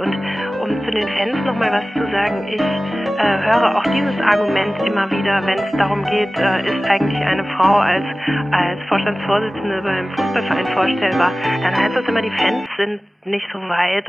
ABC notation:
X:1
M:2/4
L:1/16
Q:1/4=95
K:G
V:1 name="Upright piano"
z2 B c3 d2- | d2 f4 e2 | _e3 _d3 e2 | e3 _e3 _d2 |
z2 d e3 f2 | e2 d e2 f3 | g8- | g6 z2 |
[Gdg]3 [Ff]3 [Gg]2 | [Aa]2 [Bb]4 [Afa]2 |]
V:2 name="Upright piano" clef=bass
[G,,,G,,]2 [G,B,D]2 [D,,D,]2 [G,B,D]2 | [G,,,G,,]2 [G,B,D]2 [D,,D,]2 [G,B,D]2 | [G,,,G,,]2 [G,_B,E]2 [G,,,G,,]2 [G,B,E]2 | [G,,,G,,]2 [G,_B,E]2 [G,,,G,,]2 [G,B,E]2 |
[G,,,G,,]2 [G,B,G]2 [D,,D,]2 [G,B,G]2 | [C,,C,]2 [G,CE]2 [D,,D,]2 [D,CD]2 | [G,,,G,,]2 [D,B,D]2 [D,,D,]2 [D,B,D]2 | [G,,,G,,]2 [F,,,F,,]2 [E,,,E,,]2 [F,,,F,,]2 |
[G,,B,]2 [B,,D]2 [A,,C]2 [B,,D]2 | [C,E]2 [G,CE]2 G,,2 [G,CE]2 |]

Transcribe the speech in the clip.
Und um zu den Fans nochmal was zu sagen, ich äh, höre auch dieses Argument immer wieder, wenn es darum geht, äh, ist eigentlich eine Frau als, als Vorstandsvorsitzende beim Fußballverein vorstellbar, dann heißt das immer, die Fans sind nicht so weit